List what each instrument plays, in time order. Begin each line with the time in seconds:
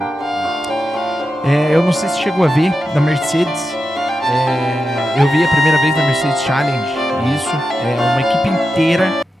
Already playing: hammered dulcimer D3
0.20 hammered dulcimer D3, violin F5
0.44 hammered dulcimer A3 D4 F4
0.68 hammered dulcimer A2, violin G5
0.93 hammered dulcimer A3 D4 F4, violin F5
1.19 hammered dulcimer D3, violin C5
1.44 hammered dulcimer A3 D4 F4, violin D5
1.68 hammered dulcimer A2
1.95 hammered dulcimer A3 D4 F4, violin F5
2.19 hammered dulcimer D3, violin G5
2.45 hammered dulcimer A3 D4 F4, violin A5
2.61 violin G5
2.70 hammered dulcimer A2, violin D5
2.81 violin F5
2.85 violin E5
2.96 hammered dulcimer A3 D4 F4, violin F5
3.21 hammered dulcimer D3, violin E5
3.45 hammered dulcimer A3 D4 F4, violin D5
3.70 hammered dulcimer A2, violin E5
3.96 hammered dulcimer A3 D4 F4, violin F5
4.09 violin G5
4.22 hammered dulcimer C3, violin A5
4.33 violin A5
4.46 hammered dulcimer G3 C4 E4, violin G5
4.72 hammered dulcimer C3
4.85 violin G5
4.95 hammered dulcimer G3 C4 E4, violin E5
5.21 hammered dulcimer C3, violin A#5
5.46 hammered dulcimer G3 C4 E4
5.70 hammered dulcimer C3
5.95 hammered dulcimer G3 C4 E4, violin E5
6.21 hammered dulcimer F3, violin F5
6.45 hammered dulcimer A3 C4 F4, violin G5
6.59 violin F5
6.72 hammered dulcimer C3
6.95 hammered dulcimer A3 C4 F4, violin D5
7.10 violin C5
7.22 hammered dulcimer D3, violin D5
7.45 hammered dulcimer A3 D4 F4, violin F5
7.59 violin A5
7.70 hammered dulcimer A2, violin E5
7.84 violin G5
7.96 hammered dulcimer A3 D4 F4, violin F5
8.21 hammered dulcimer A2, violin F5
8.47 hammered dulcimer A3 C#4 E4, violin E5
8.74 hammered dulcimer A2
8.98 hammered dulcimer A3 C#4 E4, violin D5